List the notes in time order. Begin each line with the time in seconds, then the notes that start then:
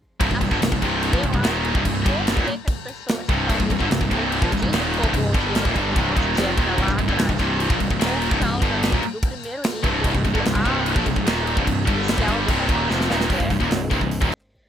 0.20 C1 C2 G2, kick, crash
0.31 C1 C2 G2, kick
0.41 C1 C2 G2, kick, crash
0.51 G1 G2 D3, kick
0.62 C1 C2 G2, snare, crash
0.72 C1 C2 G2, kick
0.82 C1 C2 G2 C3, kick, crash
1.03 crash
1.12 A#1 A#2 F3, kick
1.23 C1 C2 G2, kick, crash
1.33 C1 C2 G2, kick
1.43 D#1 D#2 A#2 D#3, snare, crash
1.65 crash
1.74 C1 C2 G2, kick
1.84 C1 C2 G2, kick, crash
2.05 G1 G2 D3 G3, kick, crash
2.27 snare, crash
2.35 D#1 D#2 A#2, kick
2.46 muted distorted electric guitar stroke, muted picked electric bass stroke, crash
2.68 kick, crash
2.88 crash
3.08 snare, crash
3.29 C1 C2 G2 C3, kick, crash
3.49 C1 C2 G2, kick, crash
3.59 C1 C2 G2, kick
3.70 C1 C2 G2, kick, crash
3.79 G1 G2 D3, kick
3.90 C1 C2 G2, snare, crash
4.00 C1 C2 G2, kick
4.11 C1 C2 G2 C3, kick, crash
4.32 crash
4.42 A#1 A#2 F3, kick
4.52 C1 C2 G2, kick, crash
4.63 C1 C2 G2, kick
4.72 D#1 D#2 A#2 D#3, snare, crash
4.93 crash
5.03 C1 C2 G2, kick
5.14 C1 C2 G2, kick, crash
5.34 G1 G2 D3 G3, kick, crash
5.55 snare, crash
5.64 D#1 D#2 A#2, kick
5.74 G1 G2 D3 G3, kick, crash
5.94 C1 C2 G2 C3, kick, crash
6.15 D#1 D#2 A#2 D#3, kick, crash
6.35 F1 F2 C3 F3, snare, crash
6.57 D#1 D#2 A#2 D#3, kick, crash
6.77 C1 C2 G2, kick, crash
6.88 C1 C2 G2, kick
6.98 C1 C2 G2, kick, crash
7.08 G1 G2 D3, kick
7.18 C1 C2 G2, snare, crash
7.29 C1 C2 G2, kick
7.39 C1 C2 G2 C3, kick, crash
7.60 crash
7.69 A#1 A#2 F3, kick
7.80 C1 C2 G2, kick, crash
7.90 C1 C2 G2, kick
7.99 D#1 D#2 A#2 D#3, snare, crash
8.22 crash
8.30 C1 C2 G2, kick
8.41 C1 C2 G2, kick, crash
8.62 G1 G2 D3 G3, kick, crash
8.83 snare, crash
8.92 D#1 D#2 A#2, kick
9.02 muted distorted electric guitar stroke, muted picked electric bass stroke, crash
9.23 kick, crash
9.43 crash
9.64 snare, crash
9.83 C1 C2 G2 C3, kick, crash
10.04 C1 C2 G2, kick, crash
10.14 C1 C2 G2, kick
10.24 C1 C2 G2, kick, crash
10.34 G1 G2 D3, kick
10.45 C1 C2 G2, snare, crash
10.55 C1 C2 G2, kick
10.65 C1 C2 G2 C3, kick, crash
10.86 crash
10.95 A#1 A#2 F3, kick
11.06 C1 C2 G2, kick, crash
11.16 C1 C2 G2, kick
11.26 D#1 D#2 A#2 D#3, snare, crash
11.47 crash
11.56 C1 C2 G2, kick
11.67 C1 C2 G2, kick, crash
11.87 G1 G2 D3 G3, kick, crash
12.08 snare, crash
12.17 D#1 D#2 A#2, kick
12.28 G1 G2 D3 G3, kick, crash
12.48 C1 C2 G2 C3, kick, crash
12.68 D#1 D#2 A#2 D#3, kick, crash
12.89 F1 F2 C3 F3, snare
13.01 snare
13.09 D#1 D#2 A#2 D#3, snare
13.21 snare
13.29 C1 C2 G2, kick, open hi-hat
13.40 C1 C2 G2, kick
13.50 C1 C2 G2, kick, open hi-hat
13.60 D#1 D#2 A#2, kick
13.70 C1 C2 G2, snare, open hi-hat
13.90 C1 C2 G2, kick, open hi-hat
14.01 C1 C2 G2, kick
14.11 open hi-hat
14.21 D#1 D#2 A#2 D#3, kick